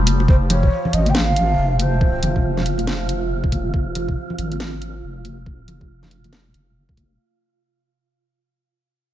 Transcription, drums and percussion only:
0.06 open hi-hat loud
0.06 high conga medium
0.20 muted conga medium
0.28 kick loud
0.50 closed hi-hat medium
0.50 low conga loud
0.63 kick medium
0.85 low conga medium
0.93 closed hi-hat medium
1.06 closed hi-hat soft
1.06 high conga medium
1.15 snare loud
1.36 closed hi-hat medium
1.79 closed hi-hat medium
1.79 high conga medium
2.01 kick loud
2.23 closed hi-hat medium
2.23 low conga loud
2.36 kick medium
2.57 snare soft
2.57 low conga medium
2.66 closed hi-hat medium
2.78 closed hi-hat soft
2.78 high conga medium
2.87 snare loud
3.09 closed hi-hat medium
3.44 kick loud
3.52 kick medium
3.52 closed hi-hat medium
3.52 high conga medium
3.74 kick loud
3.95 closed hi-hat medium
3.95 low conga medium
4.08 kick medium
4.30 low conga medium
4.38 closed hi-hat medium
4.52 closed hi-hat soft
4.52 high conga medium
4.60 snare loud
4.82 closed hi-hat medium
5.25 closed hi-hat medium
5.25 high conga medium
5.46 kick loud
5.68 closed hi-hat medium
5.68 low conga medium
5.81 kick medium
6.03 snare soft
6.03 low conga medium
6.11 closed hi-hat medium
6.24 closed hi-hat soft
6.24 high conga medium
6.24 low conga medium
6.33 snare loud
6.54 closed hi-hat medium
6.89 kick loud
6.97 kick medium
6.97 closed hi-hat medium
6.97 high conga medium

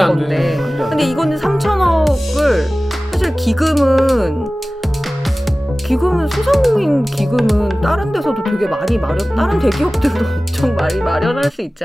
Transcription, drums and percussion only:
2.07 kick loud
2.07 closed hi-hat medium
2.07 crash medium
2.39 closed hi-hat medium
2.92 clap loud
2.92 closed hi-hat medium
3.13 kick loud
3.13 closed hi-hat medium
3.24 cross-stick loud
3.24 closed hi-hat medium
3.67 closed hi-hat medium
3.77 closed hi-hat medium
3.98 cross-stick loud
4.09 closed hi-hat medium
4.62 closed hi-hat medium
4.83 kick loud
4.83 closed hi-hat medium
4.94 closed hi-hat medium
5.05 clap loud
5.26 kick loud
5.26 clap medium
5.26 open hi-hat medium
5.37 closed hi-hat medium
5.47 kick loud
5.47 closed hi-hat medium
5.79 closed hi-hat medium
6.32 clap loud
6.32 closed hi-hat medium
6.54 kick loud
6.54 closed hi-hat medium
6.64 cross-stick medium
6.64 closed hi-hat medium
7.07 closed hi-hat medium
7.18 closed hi-hat medium
7.39 cross-stick loud
7.49 kick loud
7.49 closed hi-hat medium
7.71 cross-stick medium
8.88 kick loud
8.88 closed hi-hat medium
9.20 closed hi-hat medium
9.73 clap loud
9.73 closed hi-hat medium
9.94 kick medium
9.94 closed hi-hat medium
10.05 cross-stick medium
10.05 closed hi-hat medium
10.47 closed hi-hat medium
10.58 closed hi-hat medium
10.79 cross-stick medium
10.90 closed hi-hat medium
11.43 closed hi-hat medium

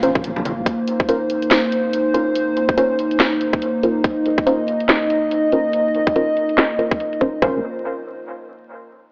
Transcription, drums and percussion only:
0.03 closed hi-hat medium
0.15 kick loud
0.24 closed hi-hat medium
0.36 low conga medium
0.45 closed hi-hat soft
0.45 high conga medium
0.66 kick loud
0.66 closed hi-hat medium
0.87 closed hi-hat soft
1.00 kick loud
1.09 closed hi-hat medium
1.30 closed hi-hat medium
1.42 closed hi-hat soft
1.51 snare loud
1.51 closed hi-hat medium
1.72 closed hi-hat medium
1.93 closed hi-hat medium
2.14 closed hi-hat medium
2.35 closed hi-hat medium
2.57 closed hi-hat soft
2.69 kick loud
2.78 closed hi-hat medium
2.99 closed hi-hat soft
3.11 closed hi-hat soft
3.20 snare loud
3.20 closed hi-hat medium
3.41 closed hi-hat medium
3.53 kick loud
3.62 closed hi-hat medium
3.83 closed hi-hat soft
4.04 kick loud
4.04 closed hi-hat medium
4.26 closed hi-hat medium
4.38 kick loud
4.47 closed hi-hat medium
4.68 closed hi-hat medium
4.80 closed hi-hat soft
4.89 snare loud
4.89 closed hi-hat medium
5.10 closed hi-hat medium
5.31 closed hi-hat medium
5.52 closed hi-hat medium
5.73 closed hi-hat medium
5.94 closed hi-hat soft
6.07 kick loud
6.16 closed hi-hat medium
6.37 closed hi-hat medium
6.49 closed hi-hat soft
6.58 snare loud
6.58 closed hi-hat medium
6.79 closed hi-hat medium
6.91 kick loud
7.00 closed hi-hat medium
7.13 closed hi-hat soft
7.21 kick medium
7.21 closed hi-hat medium
7.42 kick loud

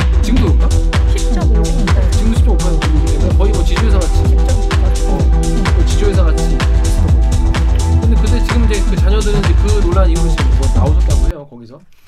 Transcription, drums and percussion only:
0.00 kick loud
0.00 snare medium
0.00 clap loud
0.00 maracas soft
0.13 high tom medium
0.13 maracas soft
0.24 mid tom medium
0.24 maracas medium
0.36 snare medium
0.36 maracas soft
0.47 kick loud
0.47 closed hi-hat medium
0.47 maracas medium
0.60 snare soft
0.60 maracas soft
0.71 closed hi-hat medium
0.71 open hi-hat loud
0.71 maracas medium
0.83 maracas soft
0.94 kick loud
0.94 snare loud
0.94 clap loud
0.94 closed hi-hat medium
0.94 maracas medium
1.07 maracas soft
1.18 closed hi-hat medium
1.18 open hi-hat loud
1.18 maracas medium
1.31 mid tom medium
1.31 maracas soft
1.41 kick loud
1.41 closed hi-hat medium
1.41 maracas medium
1.55 maracas soft
1.65 open hi-hat medium
1.65 open hi-hat loud
1.65 maracas medium
1.78 snare soft
1.78 mid tom medium
1.78 maracas soft
1.88 kick loud
1.88 snare loud
1.88 clap loud
1.88 closed hi-hat medium
1.88 maracas medium
2.01 snare soft
2.01 maracas soft
2.12 closed hi-hat medium
2.12 open hi-hat loud
2.12 maracas medium
2.25 snare soft
2.25 maracas soft
2.35 kick loud
2.35 closed hi-hat medium
2.35 maracas medium
2.49 maracas soft
2.59 closed hi-hat medium
2.59 open hi-hat loud
2.59 maracas medium
2.73 maracas soft
2.83 kick loud
2.83 snare loud
2.83 clap loud
2.83 closed hi-hat medium
2.83 maracas medium
2.96 snare soft
2.96 maracas soft
3.07 closed hi-hat medium
3.07 open hi-hat loud
3.07 maracas medium
3.20 mid tom medium
3.20 maracas soft
3.30 kick loud
3.30 closed hi-hat medium
3.30 maracas soft
3.43 snare soft
3.43 maracas soft
3.53 kick medium
3.53 closed hi-hat medium
3.53 open hi-hat loud
3.53 maracas medium
3.67 maracas soft
3.77 kick loud
3.77 snare loud
3.77 clap loud
3.77 closed hi-hat medium
3.77 maracas medium
3.90 maracas soft
4.01 closed hi-hat medium
4.01 open hi-hat loud
4.01 maracas loud
4.14 maracas soft
4.24 kick loud
4.24 closed hi-hat medium
4.24 maracas soft
4.38 snare soft
4.38 maracas soft
4.49 closed hi-hat medium
4.49 open hi-hat loud
4.49 maracas medium
4.62 maracas soft
4.72 kick loud
4.72 snare loud
4.72 clap loud
4.72 closed hi-hat medium
4.72 maracas medium
4.85 maracas soft
4.95 closed hi-hat medium
4.95 open hi-hat loud
4.95 maracas medium
5.09 mid tom medium
5.09 maracas soft
5.19 kick loud
5.19 closed hi-hat medium
5.19 maracas medium
5.33 maracas soft
5.43 open hi-hat loud
5.43 open hi-hat medium
5.43 maracas medium
5.56 snare soft
5.56 mid tom medium
5.56 maracas soft
5.67 kick loud
5.67 snare loud
5.67 clap loud
5.67 closed hi-hat medium
5.67 maracas soft
5.79 snare soft
5.79 maracas soft
5.90 closed hi-hat medium
5.90 open hi-hat loud
5.90 maracas loud
6.03 snare soft
6.03 maracas soft
6.14 kick loud
6.14 closed hi-hat medium
6.14 maracas medium
6.27 maracas soft
6.38 closed hi-hat medium
6.38 open hi-hat loud
6.38 maracas medium
6.50 maracas soft
6.61 kick loud
6.61 snare loud
6.61 clap loud
6.61 closed hi-hat medium
6.61 maracas soft
6.74 snare soft
6.74 maracas soft
6.85 closed hi-hat medium
6.85 open hi-hat loud
6.85 maracas medium
6.98 mid tom medium
6.98 maracas soft
7.08 kick loud
7.08 closed hi-hat medium
7.08 maracas soft
7.22 snare soft
7.22 maracas soft
7.32 kick medium
7.32 closed hi-hat medium
7.32 open hi-hat loud
7.32 maracas medium
7.45 maracas soft
7.56 kick loud
7.56 snare loud
7.56 clap loud
7.56 closed hi-hat medium
7.56 maracas soft
7.68 maracas soft
7.79 closed hi-hat medium
7.79 open hi-hat loud
7.79 maracas medium
7.92 maracas soft
8.02 kick loud
8.02 closed hi-hat medium
8.02 maracas soft
8.16 snare soft
8.16 maracas soft
8.26 closed hi-hat medium
8.26 open hi-hat loud
8.26 maracas medium
8.39 maracas soft
8.50 kick loud
8.50 snare loud
8.50 clap loud
8.50 closed hi-hat medium
8.50 maracas medium
8.63 maracas soft
8.74 closed hi-hat medium
8.74 open hi-hat loud
8.74 maracas medium
8.87 mid tom medium
8.87 maracas soft
8.97 kick loud
8.97 closed hi-hat medium
8.97 maracas soft
9.09 maracas soft
9.21 open hi-hat medium
9.21 open hi-hat loud
9.21 maracas medium
9.33 snare medium
9.33 mid tom medium
9.33 maracas soft
9.45 kick loud
9.45 snare loud
9.45 clap loud
9.45 closed hi-hat medium
9.45 maracas medium
9.58 snare soft
9.58 maracas soft
9.68 closed hi-hat medium
9.68 open hi-hat loud
9.68 maracas loud
9.80 snare soft
9.80 maracas soft
9.92 kick loud
9.92 closed hi-hat medium
9.92 maracas soft
10.05 maracas soft
10.15 closed hi-hat medium
10.15 open hi-hat loud
10.15 maracas medium
10.29 maracas soft
10.39 kick loud
10.39 snare loud
10.39 clap loud
10.39 closed hi-hat medium
10.39 maracas soft
10.51 snare soft
10.51 maracas soft
10.62 closed hi-hat medium
10.62 open hi-hat loud
10.62 maracas medium
10.75 mid tom medium
10.75 maracas soft
10.86 kick loud
10.86 closed hi-hat medium
10.86 maracas medium
10.99 snare soft
10.99 maracas soft
11.10 kick medium
11.10 closed hi-hat medium
11.10 open hi-hat loud
11.10 maracas medium
11.23 maracas soft

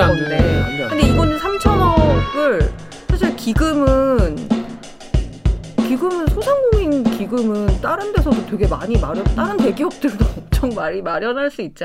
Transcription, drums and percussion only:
0.39 kick loud
0.39 snare loud
0.39 crash medium
1.02 kick loud
1.02 snare loud
1.66 kick loud
1.66 snare loud
1.97 kick loud
1.97 snare loud
1.97 crash medium
2.60 kick medium
2.60 closed hi-hat medium
2.79 closed hi-hat soft
2.91 closed hi-hat medium
3.08 kick medium
3.08 closed hi-hat soft
3.23 snare medium
3.23 closed hi-hat medium
3.56 kick medium
3.56 closed hi-hat medium
3.73 closed hi-hat soft
3.87 kick medium
3.87 closed hi-hat medium
4.19 kick medium
4.19 closed hi-hat medium
4.37 closed hi-hat soft
4.50 snare medium
4.50 closed hi-hat medium
4.69 closed hi-hat soft
4.83 closed hi-hat medium
5.00 closed hi-hat medium
5.14 kick medium
5.14 closed hi-hat medium
5.32 closed hi-hat soft
5.45 kick medium
5.45 closed hi-hat medium
5.63 closed hi-hat soft
5.78 snare medium
5.78 closed hi-hat medium
5.96 closed hi-hat soft
6.10 closed hi-hat medium
6.27 kick medium
6.27 closed hi-hat soft
6.41 closed hi-hat medium
6.73 kick medium
6.73 closed hi-hat medium
6.91 closed hi-hat soft
7.05 snare loud
7.05 closed hi-hat medium
7.37 closed hi-hat medium
7.55 closed hi-hat soft
7.68 kick medium
7.68 closed hi-hat medium
8.00 closed hi-hat medium
8.17 kick medium
8.17 closed hi-hat medium
8.31 snare medium
8.31 closed hi-hat medium
8.63 kick medium
8.63 closed hi-hat medium
8.81 closed hi-hat soft
8.95 kick medium
8.95 closed hi-hat medium
9.13 snare soft
9.26 kick medium
9.26 closed hi-hat medium
9.44 closed hi-hat soft
9.58 snare medium
9.58 closed hi-hat medium
9.90 closed hi-hat medium
10.07 closed hi-hat soft
10.21 kick medium
10.21 closed hi-hat medium
10.53 kick medium
10.53 closed hi-hat medium
10.71 closed hi-hat soft

